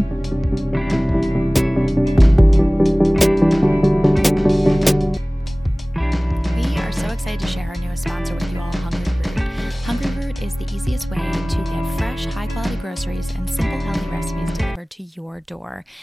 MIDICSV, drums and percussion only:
0, 0, Header, 1, 2, 480
1, 0, Start_track
1, 0, Tempo, 652174
1, 1142, Time_signature, 4, 2, 24, 8
1, 10860, End_track
2, 0, Start_track
2, 0, Title_t, "Drums"
2, 179, Note_on_c, 9, 42, 90
2, 252, Note_off_c, 9, 42, 0
2, 321, Note_on_c, 9, 36, 97
2, 394, Note_off_c, 9, 36, 0
2, 421, Note_on_c, 9, 42, 63
2, 494, Note_off_c, 9, 42, 0
2, 661, Note_on_c, 9, 42, 83
2, 671, Note_on_c, 9, 38, 109
2, 734, Note_off_c, 9, 42, 0
2, 745, Note_off_c, 9, 38, 0
2, 802, Note_on_c, 9, 36, 93
2, 875, Note_off_c, 9, 36, 0
2, 902, Note_on_c, 9, 42, 61
2, 976, Note_off_c, 9, 42, 0
2, 1144, Note_on_c, 9, 36, 101
2, 1145, Note_on_c, 9, 42, 82
2, 1217, Note_off_c, 9, 36, 0
2, 1218, Note_off_c, 9, 42, 0
2, 1384, Note_on_c, 9, 42, 67
2, 1457, Note_off_c, 9, 42, 0
2, 1523, Note_on_c, 9, 42, 44
2, 1596, Note_off_c, 9, 42, 0
2, 1622, Note_on_c, 9, 42, 85
2, 1632, Note_on_c, 9, 38, 106
2, 1696, Note_off_c, 9, 42, 0
2, 1706, Note_off_c, 9, 38, 0
2, 1861, Note_on_c, 9, 42, 70
2, 1935, Note_off_c, 9, 42, 0
2, 2102, Note_on_c, 9, 42, 86
2, 2175, Note_off_c, 9, 42, 0
2, 2244, Note_on_c, 9, 42, 47
2, 2317, Note_off_c, 9, 42, 0
2, 2340, Note_on_c, 9, 42, 69
2, 2343, Note_on_c, 9, 36, 85
2, 2414, Note_off_c, 9, 42, 0
2, 2417, Note_off_c, 9, 36, 0
2, 2481, Note_on_c, 9, 42, 40
2, 2555, Note_off_c, 9, 42, 0
2, 2583, Note_on_c, 9, 42, 84
2, 2594, Note_on_c, 9, 38, 116
2, 2657, Note_off_c, 9, 42, 0
2, 2667, Note_off_c, 9, 38, 0
2, 2828, Note_on_c, 9, 42, 63
2, 2902, Note_off_c, 9, 42, 0
2, 2976, Note_on_c, 9, 38, 46
2, 3050, Note_off_c, 9, 38, 0
2, 3065, Note_on_c, 9, 36, 100
2, 3067, Note_on_c, 9, 42, 83
2, 3138, Note_off_c, 9, 36, 0
2, 3140, Note_off_c, 9, 42, 0
2, 3215, Note_on_c, 9, 38, 53
2, 3289, Note_off_c, 9, 38, 0
2, 3307, Note_on_c, 9, 46, 80
2, 3381, Note_off_c, 9, 46, 0
2, 3458, Note_on_c, 9, 38, 56
2, 3531, Note_off_c, 9, 38, 0
2, 3543, Note_on_c, 9, 42, 88
2, 3553, Note_on_c, 9, 38, 114
2, 3617, Note_off_c, 9, 42, 0
2, 3627, Note_off_c, 9, 38, 0
2, 3684, Note_on_c, 9, 42, 42
2, 3758, Note_off_c, 9, 42, 0
2, 3782, Note_on_c, 9, 42, 68
2, 3856, Note_off_c, 9, 42, 0
2, 4025, Note_on_c, 9, 42, 87
2, 4098, Note_off_c, 9, 42, 0
2, 4161, Note_on_c, 9, 36, 101
2, 4235, Note_off_c, 9, 36, 0
2, 4262, Note_on_c, 9, 42, 66
2, 4336, Note_off_c, 9, 42, 0
2, 4504, Note_on_c, 9, 42, 80
2, 4514, Note_on_c, 9, 38, 111
2, 4577, Note_off_c, 9, 42, 0
2, 4588, Note_off_c, 9, 38, 0
2, 4641, Note_on_c, 9, 36, 96
2, 4714, Note_off_c, 9, 36, 0
2, 4740, Note_on_c, 9, 42, 71
2, 4751, Note_on_c, 9, 38, 90
2, 4814, Note_off_c, 9, 42, 0
2, 4824, Note_off_c, 9, 38, 0
2, 4880, Note_on_c, 9, 42, 77
2, 4890, Note_on_c, 9, 38, 102
2, 4953, Note_off_c, 9, 42, 0
2, 4964, Note_off_c, 9, 38, 0
2, 4983, Note_on_c, 9, 42, 76
2, 4993, Note_on_c, 9, 38, 97
2, 5056, Note_off_c, 9, 42, 0
2, 5067, Note_off_c, 9, 38, 0
2, 5120, Note_on_c, 9, 42, 78
2, 5131, Note_on_c, 9, 38, 102
2, 5194, Note_off_c, 9, 42, 0
2, 5204, Note_off_c, 9, 38, 0
2, 5218, Note_on_c, 9, 42, 66
2, 5292, Note_off_c, 9, 42, 0
2, 5359, Note_on_c, 9, 42, 46
2, 5433, Note_off_c, 9, 42, 0
2, 5460, Note_on_c, 9, 42, 87
2, 5470, Note_on_c, 9, 38, 122
2, 5534, Note_off_c, 9, 42, 0
2, 5544, Note_off_c, 9, 38, 0
2, 5701, Note_on_c, 9, 42, 70
2, 5775, Note_off_c, 9, 42, 0
2, 5942, Note_on_c, 9, 42, 85
2, 6016, Note_off_c, 9, 42, 0
2, 6082, Note_on_c, 9, 42, 46
2, 6155, Note_off_c, 9, 42, 0
2, 6182, Note_on_c, 9, 42, 75
2, 6192, Note_on_c, 9, 38, 98
2, 6255, Note_off_c, 9, 42, 0
2, 6266, Note_off_c, 9, 38, 0
2, 6421, Note_on_c, 9, 42, 79
2, 6431, Note_on_c, 9, 38, 102
2, 6494, Note_off_c, 9, 42, 0
2, 6505, Note_off_c, 9, 38, 0
2, 6560, Note_on_c, 9, 42, 80
2, 6571, Note_on_c, 9, 38, 110
2, 6634, Note_off_c, 9, 42, 0
2, 6644, Note_off_c, 9, 38, 0
2, 6661, Note_on_c, 9, 42, 70
2, 6671, Note_on_c, 9, 38, 86
2, 6735, Note_off_c, 9, 42, 0
2, 6745, Note_off_c, 9, 38, 0
2, 6799, Note_on_c, 9, 42, 81
2, 6810, Note_on_c, 9, 38, 105
2, 6873, Note_off_c, 9, 42, 0
2, 6883, Note_off_c, 9, 38, 0
2, 6901, Note_on_c, 9, 36, 111
2, 6901, Note_on_c, 9, 42, 79
2, 6974, Note_off_c, 9, 36, 0
2, 6974, Note_off_c, 9, 42, 0
2, 7050, Note_on_c, 9, 38, 55
2, 7124, Note_off_c, 9, 38, 0
2, 7143, Note_on_c, 9, 46, 80
2, 7216, Note_off_c, 9, 46, 0
2, 7290, Note_on_c, 9, 38, 58
2, 7364, Note_off_c, 9, 38, 0
2, 7380, Note_on_c, 9, 42, 88
2, 7391, Note_on_c, 9, 38, 114
2, 7454, Note_off_c, 9, 42, 0
2, 7464, Note_off_c, 9, 38, 0
2, 7521, Note_on_c, 9, 42, 43
2, 7594, Note_off_c, 9, 42, 0
2, 7623, Note_on_c, 9, 42, 67
2, 7697, Note_off_c, 9, 42, 0
2, 7861, Note_on_c, 9, 42, 81
2, 7934, Note_off_c, 9, 42, 0
2, 7999, Note_on_c, 9, 36, 99
2, 8073, Note_off_c, 9, 36, 0
2, 8101, Note_on_c, 9, 42, 67
2, 8175, Note_off_c, 9, 42, 0
2, 8340, Note_on_c, 9, 42, 85
2, 8351, Note_on_c, 9, 38, 110
2, 8414, Note_off_c, 9, 42, 0
2, 8424, Note_off_c, 9, 38, 0
2, 8478, Note_on_c, 9, 36, 102
2, 8552, Note_off_c, 9, 36, 0
2, 8580, Note_on_c, 9, 42, 61
2, 8654, Note_off_c, 9, 42, 0
2, 8820, Note_on_c, 9, 36, 110
2, 8820, Note_on_c, 9, 42, 82
2, 8894, Note_off_c, 9, 36, 0
2, 8894, Note_off_c, 9, 42, 0
2, 9061, Note_on_c, 9, 42, 70
2, 9135, Note_off_c, 9, 42, 0
2, 9199, Note_on_c, 9, 42, 45
2, 9272, Note_off_c, 9, 42, 0
2, 9301, Note_on_c, 9, 42, 89
2, 9311, Note_on_c, 9, 38, 123
2, 9375, Note_off_c, 9, 42, 0
2, 9385, Note_off_c, 9, 38, 0
2, 9542, Note_on_c, 9, 42, 68
2, 9615, Note_off_c, 9, 42, 0
2, 9781, Note_on_c, 9, 42, 79
2, 9854, Note_off_c, 9, 42, 0
2, 9917, Note_on_c, 9, 42, 44
2, 9991, Note_off_c, 9, 42, 0
2, 10018, Note_on_c, 9, 42, 66
2, 10020, Note_on_c, 9, 36, 90
2, 10092, Note_off_c, 9, 42, 0
2, 10094, Note_off_c, 9, 36, 0
2, 10158, Note_on_c, 9, 42, 43
2, 10232, Note_off_c, 9, 42, 0
2, 10259, Note_on_c, 9, 42, 82
2, 10269, Note_on_c, 9, 38, 104
2, 10333, Note_off_c, 9, 42, 0
2, 10343, Note_off_c, 9, 38, 0
2, 10503, Note_on_c, 9, 42, 61
2, 10576, Note_off_c, 9, 42, 0
2, 10654, Note_on_c, 9, 38, 48
2, 10728, Note_off_c, 9, 38, 0
2, 10741, Note_on_c, 9, 42, 84
2, 10743, Note_on_c, 9, 36, 109
2, 10815, Note_off_c, 9, 42, 0
2, 10817, Note_off_c, 9, 36, 0
2, 10860, End_track
0, 0, End_of_file